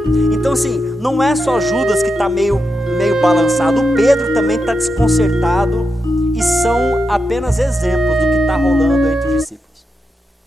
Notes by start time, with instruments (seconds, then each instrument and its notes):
0.04 upright bass A#1, vibraphone D#4, clarinet G#4
0.40 vibraphone F4
1.10 vibraphone D#4
1.39 clarinet F5
1.46 vibraphone F4, clarinet D#5
1.81 vibraphone G4
2.16 vibraphone F4
2.51 upright bass A#1, clarinet C5
2.86 vibraphone F4
3.21 vibraphone D#4
3.56 vibraphone C#4
3.95 clarinet A#4
4.27 vibraphone D#4
4.48 clarinet C5
4.62 vibraphone F4, clarinet A#4
4.97 upright bass A#1, vibraphone D#4, clarinet A#4
5.33 vibraphone F4
6.04 vibraphone D#4
6.40 vibraphone F4, clarinet F5
6.76 vibraphone G4
7.12 vibraphone F4
7.46 upright bass A#1, clarinet D#5
7.83 vibraphone F4
8.19 vibraphone D#4
8.55 vibraphone C#4
8.89 clarinet C#5
9.25 vibraphone D#4
9.42 clarinet D#5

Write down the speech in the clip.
Então, assim, não é só Judas que está meio, meio balançado, o Pedro também está desconcertado, e são apenas exemplos do que está rolando entre os discípulos: